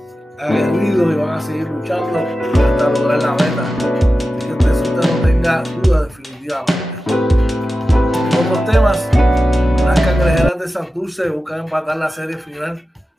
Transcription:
0.00 2.41 F#4 medium
0.00 0.55 B4 medium
0.49 1.04 A2 medium
0.49 1.05 A3 medium
0.49 1.06 C4 medium
0.53 1.07 G4 medium
0.53 1.07 B4 medium
1.98 2.15 C5 medium
1.98 2.14 F#5 medium
2.15 2.36 B4 medium
2.15 2.36 E5 medium
2.40 2.78 F#4 soft
2.40 2.58 B4 medium
2.53 3.35 B2 loud
2.53 3.36 A3 loud
2.53 3.36 C#4 loud
2.53 kick medium
2.53 closed hi-hat medium
2.58 3.37 D4 medium
2.58 3.38 B4 loud
2.79 closed hi-hat soft
2.95 closed hi-hat soft
3.21 closed hi-hat soft
3.39 snare loud
3.39 closed hi-hat medium
3.63 snare soft
3.78 4.33 B2 medium
3.78 4.34 A3 medium
3.78 4.35 C#4 medium
3.78 closed hi-hat medium
3.82 4.35 D4 medium
3.82 4.36 B4 medium
4.01 kick medium
4.01 closed hi-hat soft
4.20 closed hi-hat medium
4.41 closed hi-hat soft
4.60 5.69 B2 medium
4.60 5.70 A3 medium
4.60 5.71 C#4 medium
4.60 kick medium
4.60 closed hi-hat medium
4.64 5.71 D4 medium
4.64 5.72 B4 medium
4.85 closed hi-hat medium
5.02 snare medium
5.02 closed hi-hat medium
5.24 kick medium
5.44 closed hi-hat medium
5.65 closed hi-hat soft
5.84 kick loud
5.84 closed hi-hat medium
6.25 closed hi-hat soft
6.50 closed hi-hat soft
6.67 snare loud
6.67 closed hi-hat medium
7.06 7.62 A2 medium
7.06 7.62 A3 medium
7.06 7.63 C4 medium
7.06 closed hi-hat medium
7.10 7.64 G4 medium
7.10 7.65 B4 medium
7.30 kick medium
7.30 closed hi-hat soft
7.49 closed hi-hat medium
7.70 closed hi-hat soft
7.89 8.70 A2 medium
7.89 8.71 A3 medium
7.89 8.71 C4 medium
7.89 8.12 B5 medium
7.89 kick medium
7.89 closed hi-hat medium
7.94 8.72 G4 medium
7.94 8.73 B4 medium
8.13 8.30 A5 medium
8.13 snare soft
8.13 closed hi-hat medium
8.31 8.53 F#5 medium
8.31 snare loud
8.31 closed hi-hat medium
8.54 8.71 E5 medium
8.54 closed hi-hat soft
8.73 9.12 D5 medium
8.73 9.17 D5 medium
8.73 kick medium
8.73 closed hi-hat medium
8.94 closed hi-hat soft
9.13 10.33 B1 loud
9.13 9.53 B2 loud
9.13 10.49 D3 medium
9.13 10.49 A3 medium
9.13 9.54 A3 medium
9.13 10.49 B3 medium
9.13 9.55 C#4 medium
9.13 9.99 F#5 loud
9.13 kick loud
9.13 closed hi-hat medium
9.18 9.56 D4 medium
9.18 9.56 B4 loud
9.37 closed hi-hat soft
9.53 closed hi-hat medium
9.75 10.16 B2 medium
9.75 10.17 A3 medium
9.75 10.18 C#5 medium
9.75 closed hi-hat soft
9.80 10.19 D4 medium
9.80 10.19 D5 medium
9.96 10.49 E5 loud
9.96 snare loud
9.96 closed hi-hat medium
10.20 snare soft
10.37 10.49 A1 medium
10.37 10.49 B2 medium
10.37 10.49 A3 medium
10.37 10.49 B3 medium
10.37 closed hi-hat medium
10.42 10.49 D4 medium
10.42 10.49 D5 medium

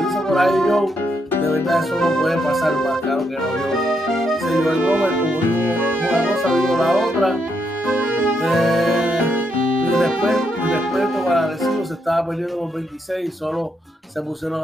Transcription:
0.00 0.12 G#3 medium
0.00 0.12 C4 soft
0.00 0.12 F4 medium
0.00 0.13 G4 medium
0.00 0.22 G#4 medium
0.22 0.29 G4 medium
0.28 0.54 C#3 medium
0.28 0.78 F4 medium
0.62 0.81 G#3 medium
0.62 0.81 C#4 medium
0.62 0.81 F4 soft
0.62 0.81 G#4 medium
0.96 1.15 G#3 medium
0.96 1.15 C#4 medium
0.96 1.14 F4 medium
0.96 1.14 G#4 medium
1.31 1.59 G3 loud
1.31 1.59 C4 medium
1.31 1.59 F4 loud
1.31 1.59 G4 loud
1.65 1.83 G3 medium
1.65 1.83 C4 medium
1.65 1.83 E4 medium
1.65 1.83 G4 medium
1.65 1.84 C5 loud
1.83 2.00 A#4 medium
1.98 2.18 G3 medium
1.98 2.18 C4 medium
1.98 2.18 E4 medium
1.98 2.18 G4 medium
1.98 2.26 C5 loud
2.26 2.35 C#5 medium
2.34 2.60 F2 medium
2.34 2.99 C5 medium
2.68 2.86 G#3 medium
2.68 2.86 C4 soft
2.68 2.86 F4 medium
2.68 2.86 G4 medium
3.02 3.20 G#3 medium
3.02 3.20 C4 medium
3.02 3.20 F4 medium
3.02 3.21 G4 medium
3.37 3.63 G2 medium
3.37 4.36 G4 medium
3.37 3.56 A#4 medium
3.55 3.72 C#5 medium
3.71 3.89 A#3 soft
3.71 3.89 C#4 medium
3.71 3.89 G4 medium
3.71 3.90 A#4 medium
3.71 4.07 D#5 medium
4.06 4.24 A#3 medium
4.06 4.24 C#4 medium
4.06 4.24 G4 medium
4.06 4.24 A#4 medium
4.06 4.25 F5 medium
4.26 4.42 D#5 medium
4.40 4.66 F2 medium
4.40 5.45 F4 medium
4.40 4.59 C5 medium
4.59 4.76 A#4 medium
4.75 4.92 C4 medium
4.75 4.92 D#4 medium
4.75 4.92 F4 soft
4.75 5.23 A4 medium
4.75 4.92 A4 medium
5.09 5.26 C4 medium
5.09 5.26 D#4 soft
5.09 5.26 F4 medium
5.09 5.27 A4 medium
5.41 5.68 A#2 loud
5.41 6.47 G#4 loud
5.76 5.94 A#3 medium
5.76 5.94 C#4 medium
5.76 5.94 F4 medium
5.76 5.94 A#4 medium
5.76 5.94 C#5 medium
6.00 6.10 G5 loud
6.10 6.28 A#3 medium
6.10 6.28 C#4 medium
6.10 6.28 F4 medium
6.10 6.28 A#4 medium
6.10 6.24 F5 loud
6.23 6.34 D#5 medium
6.34 6.46 C#5 medium
6.44 6.71 C3 medium
6.44 6.77 G4 medium
6.44 7.11 C5 medium
6.78 6.97 G3 medium
6.78 6.97 C4 soft
6.78 7.15 F4 medium
6.78 6.97 F4 soft
6.78 6.97 G4 medium
7.13 7.32 G3 medium
7.13 7.32 C4 medium
7.13 7.49 E4 medium
7.13 7.32 E4 medium
7.13 7.32 G4 medium
7.48 7.75 G#2 medium
7.48 8.53 G#4 loud
7.84 8.01 A#3 soft
7.84 8.01 C4 medium
7.84 8.01 D#4 medium
7.84 8.01 G#4 medium
7.84 8.03 C5 loud
8.01 8.18 A#4 medium
8.16 8.35 A#3 medium
8.16 8.35 C4 medium
8.16 8.35 D#4 medium
8.16 8.35 G#4 medium
8.16 8.45 G#4 medium
8.45 8.53 C5 medium
8.51 8.78 A#2 medium
8.51 8.84 A#4 medium
8.51 9.00 C#5 loud
8.85 9.04 A#3 medium
8.85 9.04 C#4 soft
8.85 9.21 F4 loud
8.85 9.04 F4 soft
8.85 9.04 A#4 medium
9.19 9.37 A#3 medium
9.19 9.37 C#4 medium
9.19 9.38 F4 medium
9.19 9.52 G#4 loud
9.19 9.37 A#4 medium
9.53 9.79 C3 loud
9.53 10.52 G4 medium
9.87 10.05 A#3 medium
9.87 10.05 C4 medium
9.87 10.06 E4 medium
9.87 10.05 G4 medium
9.91 10.08 C5 loud
10.09 10.16 A#4 medium
10.17 10.24 G#4 medium
10.21 10.40 A#3 medium
10.21 10.40 C4 medium
10.21 10.40 E4 medium
10.21 10.40 G4 medium
10.27 10.43 C5 loud
10.42 10.45 A#4 loud
10.46 10.49 G#4 medium
10.50 10.58 A#4 medium
10.57 10.83 F2 medium
10.57 10.89 F4 loud
10.57 11.22 G#4 medium
10.91 11.09 G#3 medium
10.91 11.09 C4 soft
10.91 11.08 C4 medium
10.91 11.09 F4 soft
10.91 11.09 G#4 medium
11.08 11.41 C4 medium
11.26 11.44 G#3 medium
11.26 11.44 C4 medium
11.26 11.44 F4 medium
11.26 11.44 G#4 medium
11.59 11.77 G#3 medium
11.59 11.76 C4 medium
11.59 11.77 C4 medium
11.59 11.77 F4 medium
11.59 11.77 G#4 medium
11.59 11.77 C5 medium

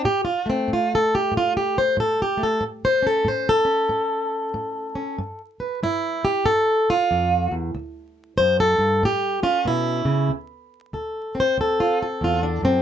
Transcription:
0.05 0.64 A2 medium
0.05 0.24 G4 medium
0.25 0.47 F4 medium
0.46 2.36 A3 soft
0.46 0.70 C4 medium
0.68 1.28 A2 medium
0.73 0.93 F4 medium
0.95 1.14 A4 medium
1.15 1.35 G4 medium
1.32 1.92 A2 medium
1.37 1.56 F4 loud
1.57 1.77 G4 medium
1.78 1.99 C5 medium
1.97 2.57 A2 medium
1.97 2.20 A4 medium
2.22 2.42 G4 medium
2.37 2.59 A3 soft
2.43 2.63 A4 medium
2.61 3.21 A2 medium
2.85 3.05 C5 loud
3.02 3.64 C#4 soft
3.07 3.27 A4 medium
3.25 3.85 A2 medium
3.25 3.49 C5 medium
3.49 5.41 A4 loud
3.65 4.94 C#4 soft
3.89 4.49 A2 medium
4.54 5.14 A2 medium
4.95 5.16 C#4 medium
5.18 5.78 G2 medium
5.60 5.83 B4 soft
5.83 6.42 G2 medium
5.83 6.26 E4 loud
6.25 6.46 G4 loud
6.45 7.05 G2 medium
6.45 6.89 A4 loud
6.90 7.54 F4 loud
7.11 7.51 F2 medium
7.51 7.74 E2 medium
7.75 8.34 D2 medium
8.38 8.78 F#2 medium
8.38 8.59 C5 loud
8.60 9.03 A4 loud
8.79 9.02 G2 medium
9.03 9.62 A2 medium
9.03 9.43 G4 medium
9.43 10.28 C#4 soft
9.43 9.66 F4 loud
9.65 10.05 B2 medium
9.65 10.31 E4 loud
10.05 10.30 C#3 medium
10.29 10.89 D2 medium
10.93 11.53 D2 medium
10.93 11.37 A4 soft
11.35 12.43 C4 soft
11.40 11.60 C5 medium
11.58 12.17 D2 medium
11.58 12.01 A4 medium
11.80 12.01 F4 medium
12.02 12.81 A4 medium
12.21 12.62 E2 medium
12.21 12.45 F4 medium
12.43 12.64 D4 medium
12.62 12.81 F#2 medium
12.62 12.81 C4 medium

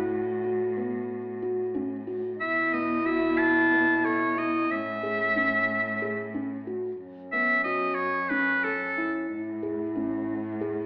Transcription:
0.00 2.42 A2 medium
0.00 0.19 E4 medium
0.00 2.09 F#4 loud
0.44 0.64 F#4 medium
0.77 1.17 B3 medium
1.42 1.63 F#4 medium
1.74 1.95 C#4 medium
2.07 2.28 F#4 medium
2.35 2.43 D#4 medium
2.40 4.71 B2 medium
2.40 4.70 E4 medium
2.40 2.75 E5 medium
2.73 2.94 B3 medium
2.73 3.07 D#5 medium
3.05 3.47 F#4 medium
3.05 3.39 E5 medium
3.38 4.07 A5 medium
3.72 3.93 B3 medium
4.04 4.25 A4 medium
4.04 4.40 C#5 medium
4.37 4.78 E4 medium
4.37 4.73 D#5 medium
4.69 6.96 A2 medium
4.69 6.63 C#4 medium
4.69 6.35 E5 medium
5.03 5.24 G#4 medium
5.36 5.77 C#4 medium
6.02 6.22 G#4 medium
6.34 6.55 C#4 medium
6.67 6.87 F#4 medium
7.00 9.30 F#2 medium
7.00 9.26 C#4 medium
7.32 7.53 B3 medium
7.32 7.63 E5 medium
7.64 8.06 F#4 medium
7.64 7.96 D#5 medium
7.95 8.31 C#5 medium
8.29 8.51 C#4 medium
8.29 8.65 B4 medium
8.64 9.13 A4 medium
8.64 8.84 A4 medium
8.97 9.38 E4 medium
9.29 10.86 A2 medium
9.29 10.86 E4 medium
9.63 9.83 G#4 medium
9.95 10.36 C#4 medium
10.61 10.81 G#4 medium

